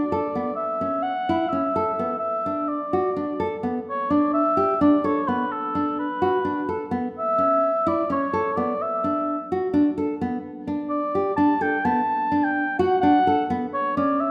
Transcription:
0.00 0.54 D5 medium
0.12 0.27 A4 medium
0.35 0.51 B3 medium
0.56 1.04 E5 medium
0.81 1.12 C#4 medium
1.03 1.50 F#5 loud
1.29 1.44 E4 medium
1.48 2.19 E5 medium
1.52 1.68 C#4 medium
1.76 1.91 A4 medium
1.99 2.15 B3 medium
2.19 2.70 E5 medium
2.46 2.77 D4 medium
2.68 3.63 D5 medium
2.93 3.09 F#4 medium
3.16 3.32 D4 medium
3.40 3.55 A4 medium
3.63 3.79 B3 medium
3.89 4.12 C#5 loud
4.10 4.41 D4 medium
4.10 4.33 D5 medium
4.34 4.78 E5 loud
4.57 4.73 G4 medium
4.81 4.97 D4 medium
4.81 5.07 D5 medium
5.04 5.20 A4 medium
5.04 5.29 C#5 medium
5.28 5.44 B3 medium
5.28 5.53 B4 medium
5.51 5.98 A4 medium
5.75 6.06 D4 medium
5.99 6.89 B4 medium
6.22 6.37 F#4 medium
6.45 6.60 D4 medium
6.69 6.84 A4 medium
6.91 7.07 B3 medium
7.18 7.89 E5 loud
7.38 7.70 C#4 medium
7.87 8.02 E4 medium
7.87 8.11 D5 medium
8.10 8.25 C#4 medium
8.10 8.58 C#5 medium
8.33 8.49 A4 medium
8.56 8.73 B3 medium
8.56 8.84 D5 medium
8.82 9.52 E5 medium
9.04 9.35 D4 medium
9.52 9.67 F#4 medium
9.74 9.89 D4 medium
9.98 10.13 A4 medium
10.21 10.37 B3 medium
10.67 10.99 D4 medium
10.90 11.34 D5 loud
11.15 11.31 G4 medium
11.36 11.53 D4 medium
11.36 11.64 A5 loud
11.61 11.77 A4 medium
11.61 11.86 G5 medium
11.85 12.01 B3 medium
11.85 12.45 A5 loud
12.32 12.63 D4 medium
12.44 12.78 G5 medium
12.79 12.95 F#4 medium
12.79 13.00 F#5 medium
13.01 13.18 D4 medium
13.01 13.51 F#5 loud
13.27 13.42 A4 medium
13.50 13.65 B3 medium
13.74 13.95 C#5 loud
13.97 14.28 C#4 medium
13.97 14.22 D5 medium
14.21 14.31 E5 loud

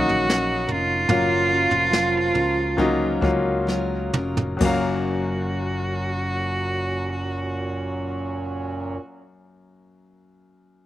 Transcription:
0.00 0.65 A#1 medium
0.00 0.28 D#3 medium
0.00 0.64 D#3 medium
0.00 0.28 F#3 medium
0.00 1.08 F#3 medium
0.00 1.09 A#3 medium
0.00 0.29 C#4 medium
0.00 1.10 C#4 medium
0.00 0.29 D#4 medium
0.00 0.64 D#4 loud
0.00 1.03 D#4 medium
0.00 0.73 F#4 loud
0.00 1.11 F#4 medium
0.00 0.31 A#4 loud
0.09 floor tom medium
0.28 0.68 F#3 medium
0.28 0.69 C#4 medium
0.28 0.68 D#4 medium
0.28 0.66 A#4 medium
0.28 snare loud
0.67 1.06 F1 loud
0.67 1.08 C#4 soft
0.67 1.09 D#4 medium
0.67 3.69 F4 loud
0.67 1.08 A#4 medium
0.67 floor tom medium
1.08 1.67 F#1 loud
1.08 4.09 F3 medium
1.08 2.69 F#3 medium
1.08 1.50 F#3 medium
1.08 2.69 A#3 medium
1.08 1.50 C#4 medium
1.08 2.69 C#4 medium
1.08 4.09 F4 loud
1.08 2.69 F4 medium
1.08 1.49 F4 medium
1.08 1.47 A#4 medium
1.08 floor tom loud
1.48 1.91 C#4 soft
1.48 1.92 F4 medium
1.48 1.91 A#4 medium
1.71 2.30 F1 medium
1.71 floor tom medium
1.91 2.34 F#3 medium
1.91 2.35 C#4 medium
1.91 2.34 F4 medium
1.91 2.33 A#4 medium
1.91 snare loud
2.34 3.18 C#2 medium
2.34 2.77 C#4 medium
2.34 2.78 F4 medium
2.34 2.77 A#4 medium
2.34 floor tom medium
2.77 3.19 F#3 medium
2.77 3.67 F#3 medium
2.77 3.20 A#3 medium
2.77 3.20 C#4 medium
2.77 3.68 C#4 medium
2.77 3.20 D#4 loud
2.77 3.69 F4 medium
2.77 3.69 A#4 loud
2.77 kick medium
3.21 4.10 C#2 loud
3.21 4.53 F#3 medium
3.21 4.54 A#3 medium
3.21 4.54 C#4 medium
3.21 4.54 F4 medium
3.21 kick loud
3.67 4.13 F#3 medium
3.67 4.14 C#4 medium
3.67 4.14 F4 medium
3.67 4.12 A#4 medium
3.67 snare medium
4.13 4.58 F1 medium
4.13 4.60 C#4 soft
4.13 4.62 F4 medium
4.13 4.61 A#4 medium
4.13 mid tom loud
4.37 floor tom loud
4.57 8.96 F#2 medium
4.57 8.92 F#3 medium
4.57 8.98 F#3 medium
4.57 8.96 A#3 medium
4.57 crash medium
4.61 8.97 F#1 loud
4.61 8.97 A#2 medium
4.61 8.97 F#3 medium
4.61 9.01 C#4 medium
4.61 8.97 C#4 loud
4.61 8.97 F#4 loud
4.61 9.00 F5 loud
4.61 kick loud
4.67 9.06 A#4 loud

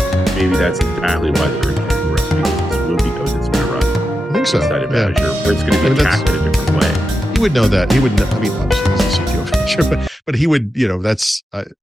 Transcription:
0.00 5.14 A#2 medium
0.00 0.79 C#3 medium
0.00 0.79 F#3 medium
0.00 0.79 C#4 medium
0.00 0.79 F#4 medium
0.00 0.54 C#5 loud
0.00 0.16 A#5 medium
0.13 0.25 F#2 medium
0.13 mid tom medium
0.26 0.38 F#1 loud
0.26 0.43 C#6 loud
0.26 snare loud
0.26 closed hi-hat medium
0.40 mid tom medium
0.52 0.66 C#2 medium
0.52 0.78 A#4 medium
0.52 0.70 F#6 medium
0.52 closed hi-hat medium
0.79 0.93 D#2 loud
0.79 2.97 D#3 medium
0.79 0.98 F3 medium
0.79 2.97 F3 medium
0.79 2.97 D#4 medium
0.79 5.14 F4 medium
0.79 1.31 G#4 medium
0.79 kick loud
0.79 closed hi-hat medium
1.08 1.20 D#2 loud
1.08 1.25 A#3 medium
1.08 closed hi-hat medium
1.22 1.34 D#2 medium
1.34 1.47 D#2 loud
1.34 1.52 D#4 medium
1.34 1.87 A#4 medium
1.34 snare loud
1.34 closed hi-hat medium
1.63 1.75 D#2 loud
1.63 1.80 F4 loud
1.63 kick loud
1.63 closed hi-hat medium
1.77 mid tom medium
1.89 2.40 A#4 medium
1.89 2.07 F5 medium
1.89 kick medium
1.89 closed hi-hat medium
2.04 2.16 D#2 loud
2.17 2.34 A#5 medium
2.17 kick loud
2.17 closed hi-hat medium
2.31 2.43 D#3 loud
2.31 mid tom medium
2.43 2.57 D#2 medium
2.43 2.69 G4 medium
2.43 2.61 D#6 loud
2.43 snare loud
2.43 closed hi-hat medium
2.59 mid tom medium
2.70 2.84 C2 medium
2.70 2.97 A#4 medium
2.70 2.89 F6 medium
2.70 closed hi-hat medium
2.97 3.11 A#1 loud
2.97 5.15 D3 medium
2.97 3.16 F3 medium
2.97 5.16 F3 medium
2.97 5.16 D4 medium
2.97 3.55 G#4 medium
2.97 kick loud
2.97 closed hi-hat medium
3.26 3.38 A#1 loud
3.26 3.43 A#3 medium
3.26 closed hi-hat medium
3.40 3.52 A#1 loud
3.52 3.66 A#1 loud
3.52 3.70 D4 medium
3.52 3.78 A#4 medium
3.52 snare loud
3.52 closed hi-hat medium
3.80 3.93 A#1 loud
3.80 3.98 F4 medium
3.80 4.58 A#4 medium
3.80 kick loud
3.80 closed hi-hat medium
3.95 mid tom medium
4.08 4.25 F5 medium
4.35 4.63 C5 medium
4.35 4.52 A#5 medium
4.62 5.19 D5 loud
4.62 4.80 D6 loud
4.90 5.07 F6 medium
5.16 5.29 D#2 loud
5.16 7.34 A#2 medium
5.16 7.34 D#3 medium
5.16 5.34 G3 medium
5.16 9.50 G3 medium
5.16 7.34 D#4 medium
5.16 7.34 G4 medium
5.16 5.73 D#5 loud
5.16 kick loud
5.16 crash loud
5.45 5.57 D#2 loud
5.45 5.61 A#3 medium
5.45 closed hi-hat medium
5.45 cowbell medium
5.59 5.70 D#2 loud
5.70 5.84 D#2 loud
5.70 5.89 D#4 medium
5.70 6.27 C5 medium
5.70 snare loud
5.70 closed hi-hat medium
5.99 6.11 D#2 medium
5.99 kick loud
5.99 closed hi-hat medium
6.13 mid tom medium
6.25 7.04 A#4 medium
6.25 6.43 G5 medium
6.25 kick medium
6.25 closed hi-hat medium
6.40 6.52 D#2 loud
6.54 6.71 A#5 medium
6.54 kick loud
6.54 closed hi-hat medium
6.68 6.79 D#3 loud
6.68 mid tom loud
6.81 6.93 D#2 medium
6.81 6.98 D#6 loud
6.81 snare loud
6.81 closed hi-hat medium
6.95 mid tom medium
7.09 7.20 A#1 medium
7.09 7.25 G6 medium
7.09 closed hi-hat medium
7.22 mid tom medium
7.36 7.47 G1 loud
7.36 9.52 D3 medium
7.36 9.52 F3 medium
7.36 7.52 G3 medium
7.36 9.52 B3 medium
7.36 9.52 F4 medium
7.36 kick loud
7.36 closed hi-hat medium
7.63 7.75 G1 loud
7.63 7.80 B3 medium
7.63 closed hi-hat medium
7.63 cowbell medium
7.77 7.88 G1 loud
7.90 8.02 G1 loud
7.90 8.07 D4 medium
7.90 snare loud
7.90 closed hi-hat medium
8.18 8.29 G1 loud
8.18 kick loud
8.18 closed hi-hat medium
8.18 cowbell medium
8.31 mid tom medium
8.45 8.62 G4 medium
8.45 closed hi-hat medium
8.59 8.70 G1 loud
8.71 9.22 B4 loud
8.71 8.89 B4 medium
8.71 kick loud
8.71 closed hi-hat medium
8.86 8.97 G2 loud
8.86 mid tom loud
8.99 9.11 G1 loud
8.99 9.16 D5 loud
8.99 snare loud
8.99 closed hi-hat medium
9.13 mid tom medium
9.27 9.38 B1 medium
9.27 9.43 F5 medium
9.27 closed hi-hat medium
9.52 9.66 C2 loud
9.52 10.08 C3 medium
9.52 10.08 D#3 medium
9.52 9.70 G3 medium
9.52 10.08 G3 medium
9.52 10.08 D#4 medium
9.52 10.08 G4 medium
9.52 10.08 D#5 loud
9.52 kick loud
9.52 closed hi-hat medium
9.81 9.93 C2 loud
9.81 9.98 C4 medium
9.81 closed hi-hat medium
9.95 10.06 C2 medium

